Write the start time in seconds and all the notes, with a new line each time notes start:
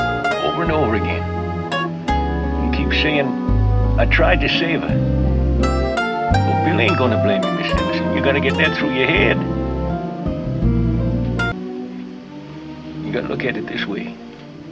Already playing: A#1 A#3 F4 G#4 F5
0.23 G#4 F5
0.29 G#4 D#5
0.66 F2 F4
1.02 G#4
1.36 F4
1.69 F4 G#4 C#5
2.05 B3 C#4 G#4
2.09 C#2
2.43 C#4
2.77 C#4
3.13 C#4
3.48 G#1 C#4
3.83 C#4
4.18 C#4 F5
4.54 C#4
4.89 C2 C4
5.25 G4
5.60 C4 G4 E5
5.95 G4 A4 F5
6.31 G2 C4 A#4 G5
6.66 G4
6.87 G4 E5
7.02 C4
7.38 F4 G4
7.43 D5
7.68 E4 C#5
7.73 F2 F3
7.77 D#4 C5
8.09 C4
8.46 F3 C4 A4
8.52 C#4 A#4
8.63 C4 A4
8.81 C4
9.15 C2 F3
9.54 C4
9.90 F3 F5
10.26 D#2 C4 D#5
10.44 C2
10.62 A#1 A#3
10.99 C5
11.36 F4 A#4 F5